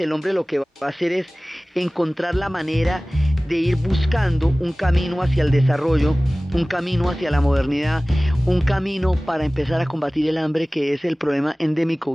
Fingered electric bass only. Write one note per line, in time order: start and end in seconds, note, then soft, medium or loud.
2.33 2.44 G1 medium
2.73 2.83 A#1 medium
3.13 3.33 D2 medium
3.65 3.85 A#1 medium
3.91 4.11 D2 medium
4.16 4.36 B1 medium
4.43 4.53 C2 loud
4.83 4.92 D2 medium
5.21 5.41 C2 medium
5.48 5.68 C3 loud
5.88 5.97 C2 medium
6.00 6.27 C2 medium
6.26 6.53 F#1 loud
6.53 6.63 G1 medium
6.92 7.01 A#1 medium
7.31 7.51 D2 medium
7.84 8.04 A#1 medium
8.09 8.29 D2 medium
8.35 8.55 B1 medium
8.62 8.72 C2 medium
9.01 9.11 D2 medium
9.40 9.60 C2 medium
9.66 9.86 C3 loud
10.06 10.15 C2 medium
10.19 10.39 C2 loud
10.44 10.64 B1 loud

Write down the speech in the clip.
el hombre lo que va a hacer es encontrar la manera de ir buscando un camino hacia el desarrollo, un camino hacia la modernidad, un camino para empezar a combatir el hambre, que es el problema endémico